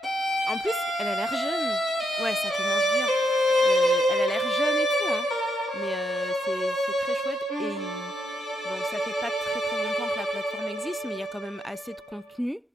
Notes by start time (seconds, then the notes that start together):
0.03 G5
0.68 F5
1.32 E5
2.00 D#5
2.53 D5
3.08 C5
4.28 D5
5.30 A#4
5.68 C#5
7.52 D4
7.80 A4 D5